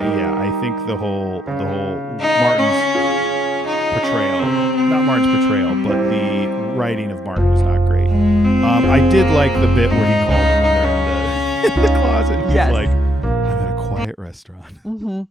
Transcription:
Already playing: D#3 G3
0.00 D#4 G4 A#4
1.47 C#3
2.20 D#4
2.58 C#4
2.94 C#4 F4 G#4
3.67 D#4
4.03 C#4
4.39 C3 C4
4.75 C4
5.69 G3
5.89 C4 E4 G4
7.36 F1 F3
8.09 G#3
8.44 C4
8.83 F1 C4 F4 G#4
9.18 A#3
9.54 F1 C4
9.90 G#2 D#4
10.28 C#2 C#3 D#4
10.63 D#4
10.84 C#4
11.75 C#2 C#4 D#4 F4
12.49 C#2
12.86 C#2
13.23 A#1 A#3
13.97 A#3

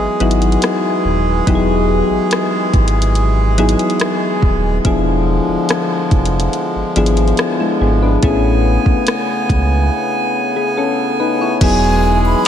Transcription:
Already playing: E3 F#3 G#3 B3 D#4 E4 G#4
0.20 G#1 F#3 B3 D#4 E4 F#4, closed hi-hat
0.31 closed hi-hat
0.42 closed hi-hat
0.52 closed hi-hat
0.62 cross-stick, closed hi-hat
1.05 D#1
1.47 E1 F#3 B3 D#4 E4 G4, kick, closed hi-hat
1.55 G#4
2.10 G#1
2.31 cross-stick, closed hi-hat
2.73 G#1, kick, closed hi-hat
2.88 closed hi-hat
3.02 closed hi-hat
3.15 closed hi-hat
3.58 F#3 B3 D#4 E4 G#4, closed hi-hat
3.69 closed hi-hat
3.79 closed hi-hat
3.90 closed hi-hat
4.00 cross-stick, closed hi-hat
4.42 D#1, kick
4.85 E1 D3 F3 B3 D4 E4 G#4, kick, closed hi-hat
5.49 F1
5.69 cross-stick, closed hi-hat
6.11 F1, kick, closed hi-hat
6.25 closed hi-hat
6.40 closed hi-hat
6.53 closed hi-hat
6.75 G#1
6.96 G#1 F3 B3 D4 E4 G#4, closed hi-hat
7.06 closed hi-hat
7.17 closed hi-hat
7.28 closed hi-hat
7.37 cross-stick, closed hi-hat
7.60 G#3 E4
7.81 G#1 B3 G#4
8.03 D4 B4
8.23 A1 C#3 A3 B3 C#4 E4 G#4 G#5, kick, closed hi-hat
8.86 C#2, kick
9.07 cross-stick, closed hi-hat
9.49 C#2, kick, closed hi-hat
10.56 B3 G#4
10.77 C#4 A4
11.20 D#4 B4
11.41 E4 C#5
11.61 E1 E3 F#3 G#3 B3 D#4 E4 G#4 G#5, kick, closed hi-hat, crash
12.26 B5

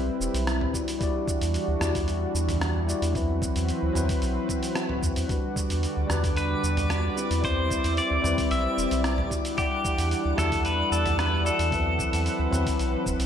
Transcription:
Already playing: B1 G3 C4 E4 B4
0.20 E1, shaker
0.34 B1, open hi-hat, shaker
0.47 cross-stick, open hi-hat, shaker
0.61 mid tom
0.73 E3 G3 D4 E4 F#4 D5, kick, shaker
0.88 open hi-hat, shaker
0.99 G3 E4 F#4, kick, open hi-hat, shaker
1.04 D5
1.28 kick, shaker
1.41 E2, open hi-hat, shaker
1.54 open hi-hat, shaker
1.68 D2
1.79 E2 G3 E4 F#4, cross-stick, mid tom, shaker
1.84 D5
1.95 kick, open hi-hat, shaker
2.08 open hi-hat, shaker
2.34 E2, shaker
2.49 mid tom, open hi-hat, shaker
2.61 cross-stick, open hi-hat, shaker
2.87 G3 E4 F#4 D5, shaker
3.02 E2, open hi-hat, shaker
3.13 F#3 C4 E4 F#4 B4, kick, open hi-hat, shaker
3.17 B4
3.42 kick, shaker
3.55 E2, open hi-hat, shaker
3.69 open hi-hat, shaker
3.83 D2
3.93 E2 F#3 C4 E4, mid tom, shaker
3.98 B4
4.09 kick, open hi-hat, shaker
4.22 B1, open hi-hat, shaker
4.49 kick, shaker
4.63 open hi-hat, shaker
4.75 cross-stick, open hi-hat, shaker
4.89 mid tom
5.03 E2, kick, shaker
5.16 E2, open hi-hat, shaker
5.27 D3 G3 D4 F#4 D5 D6, kick, open hi-hat, shaker
5.32 B4
5.56 kick, shaker
5.70 E2, open hi-hat, shaker
5.83 open hi-hat, shaker
5.97 D2
6.07 E2 G3 D4 F#4, cross-stick, mid tom, shaker
6.12 B4
6.24 kick, open hi-hat, shaker
6.37 B4, open hi-hat, shaker
6.63 E2, shaker
6.77 mid tom, open hi-hat, shaker
6.90 cross-stick, open hi-hat, shaker
7.16 G3 C4 E4 B4, shaker
7.31 E2, open hi-hat, shaker
7.41 G3 C4 E4 C5, kick, open hi-hat, shaker
7.46 C5
7.71 kick, shaker
7.84 E2, open hi-hat, shaker
7.97 D5, open hi-hat, shaker
8.11 D2
8.22 E2 G3 C4 E4, mid tom, shaker
8.26 B4
8.38 kick, open hi-hat, shaker
8.51 B1 E5, open hi-hat, shaker
8.78 E1, shaker
8.91 B1, open hi-hat, shaker
9.04 cross-stick, open hi-hat, shaker
9.18 mid tom
9.30 E3 G3 D4 E4 F#4 D5 F#5, kick, shaker
9.45 open hi-hat, shaker
9.55 G3 E4 G4 F#5, kick, open hi-hat, shaker
9.60 D5
9.85 kick, shaker
9.98 E2, open hi-hat, shaker
10.11 open hi-hat, shaker
10.25 D2
10.36 E2 G3 E4 F#4 A4, cross-stick, mid tom, shaker
10.40 D5
10.52 kick, open hi-hat, shaker
10.65 B4, open hi-hat, shaker
10.91 E2 A4, shaker
11.06 mid tom, open hi-hat, shaker
11.19 B4, cross-stick, open hi-hat, shaker
11.44 G3 E4 F#4 A4 D5, shaker
11.59 E2, open hi-hat, shaker
11.70 F#3 C4 E4 B4, kick, open hi-hat, shaker
11.75 B4
11.99 kick, shaker
12.13 E2, open hi-hat, shaker
12.26 open hi-hat, shaker
12.39 D2
12.51 E2 F#3 C4 E4, mid tom, shaker
12.55 B4
12.66 kick, open hi-hat, shaker
12.79 B1, open hi-hat, shaker
13.06 E1, kick, shaker
13.20 B1, open hi-hat, shaker

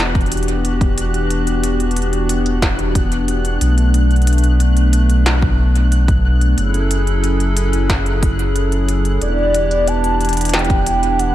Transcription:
Already playing: E1 E3 B3 D4 F#4 G4 F#6
0.15 kick, closed hi-hat
0.21 closed hi-hat
0.26 closed hi-hat
0.32 closed hi-hat
0.37 closed hi-hat
0.43 closed hi-hat
0.48 closed hi-hat
0.65 closed hi-hat
0.81 kick, closed hi-hat
0.98 closed hi-hat
1.14 closed hi-hat
1.30 closed hi-hat
1.47 closed hi-hat
1.64 closed hi-hat
1.80 closed hi-hat
1.91 closed hi-hat
1.96 closed hi-hat
2.02 closed hi-hat
2.13 closed hi-hat
2.29 closed hi-hat
2.46 closed hi-hat
2.62 kick, snare, closed hi-hat
2.79 closed hi-hat
2.95 kick, closed hi-hat
3.12 closed hi-hat
3.28 closed hi-hat
3.45 closed hi-hat
3.61 B1 A3, closed hi-hat
3.78 closed hi-hat
3.94 closed hi-hat
4.11 closed hi-hat
4.16 closed hi-hat
4.22 closed hi-hat
4.27 closed hi-hat
4.33 closed hi-hat
4.38 closed hi-hat
4.44 closed hi-hat
4.60 closed hi-hat
4.77 closed hi-hat
4.93 closed hi-hat
5.10 closed hi-hat
5.26 snare, closed hi-hat
5.42 kick
5.75 closed hi-hat
5.92 closed hi-hat
6.08 kick, closed hi-hat
6.41 closed hi-hat
6.58 F#1 F#3 C#4 E4 G#4 A4, closed hi-hat
6.74 closed hi-hat
6.91 closed hi-hat
7.07 closed hi-hat
7.24 closed hi-hat
7.40 closed hi-hat
7.57 closed hi-hat
7.73 closed hi-hat
7.90 kick, snare, closed hi-hat
8.06 closed hi-hat
8.23 kick, closed hi-hat
8.39 closed hi-hat
8.56 closed hi-hat
8.72 closed hi-hat
8.89 closed hi-hat
9.05 closed hi-hat
9.21 E1 E3 B3 D4 E4 G4 D5, closed hi-hat
9.55 closed hi-hat
9.71 closed hi-hat
9.88 A5, closed hi-hat
10.04 closed hi-hat
10.21 closed hi-hat
10.25 closed hi-hat
10.29 closed hi-hat
10.33 closed hi-hat
10.37 closed hi-hat
10.41 closed hi-hat
10.45 A5, closed hi-hat
10.48 closed hi-hat
10.54 G5, snare
10.59 closed hi-hat
10.65 closed hi-hat
10.70 kick, closed hi-hat
10.86 closed hi-hat
11.03 closed hi-hat
11.19 F#5, closed hi-hat

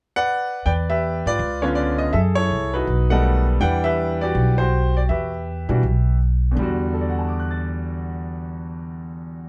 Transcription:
0.16 B4 D5 F#5
0.66 E2 B4 D5 G5
0.90 G4 B4 E5
1.26 G#2 F4 B4 D5
1.39 C#2
1.62 D3 B3 C#4 F4 C#5
1.75 D5
1.98 D#5
2.13 F#2 G#4 A4 E5
2.35 E4 A4 C#5
2.51 C2
2.74 D#4 F#4 B4
2.87 B1
3.10 D#3 G3 A3 B3 A4 D#5 F#5
3.60 E2 E3 G3 D4 B4 D5 F#5 G5
3.84 G4 B4 E5
4.21 F#4 G4 D5
4.35 B1
4.58 F#4 G4 C5
4.97 D5
5.09 E2 G4 B4 E5
5.69 B2 E3 G3 D4 F#4
5.83 B1
6.51 E2 D3
6.57 E2 G3
6.63 F#4
6.94 A4
7.01 D5
7.10 F#5
7.19 A5
7.29 D6
7.40 F#6
7.51 A6

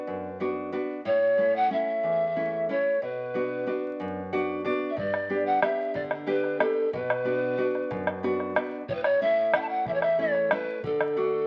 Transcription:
Already playing: B3 D4 F#4 B4
0.07 F#2
0.40 B3 D4 F#4
0.72 B3 D4 F#4
1.05 A2 C#5
1.38 A3 C#4 E4
1.56 F#5
1.70 A3 C#4 E4 E5
2.03 E2
2.36 A3 C#4 E4
2.69 A3 C#4 E4 C#5
3.02 B2 B4
3.34 B3 D4 F#4
3.66 B3 D4 F#4
4.00 F#2
4.33 B3 D4 F#4 F#5
4.64 B3 D4 F#4 D5
4.90 E5
4.96 G2 D5, bombo low
5.14 bombo rim
5.29 B3 D4 G4
5.46 F#5
5.62 B3 D4 G4 E5, bombo rim
5.79 bombo rim
5.94 D3 D5, bombo rim, bombo low
6.11 bombo rim
6.26 B3 D4 G4 B4, bombo rim
6.44 bombo rim
6.60 B3 D4 G4 A4, bombo rim
6.93 B2 B4, bombo low
7.10 bombo rim
7.25 B3 D4 F#4
7.58 B3 D4 F#4
7.75 bombo rim
7.91 F#2, bombo rim, bombo low
8.07 bombo rim
8.23 B3 D4 F#4, bombo rim
8.40 bombo rim
8.56 B3 D4 F#4, bombo rim
8.89 A2 C#5, bombo low
8.95 B4
9.04 C#5, bombo rim
9.21 A3 C#4 E4 E5
9.54 A3 C#4 E4 F#5, bombo rim
9.61 A5
9.69 F#5, bombo rim
9.86 E2 E5, bombo rim, bombo low
9.94 C#5
10.02 E5, bombo rim
10.19 A3 C#4 E4 C#5
10.35 bombo rim
10.51 A3 C#4 E4 B4, bombo rim
10.83 D3 A4, bombo low
11.01 bombo rim
11.17 A3 D4 F#4

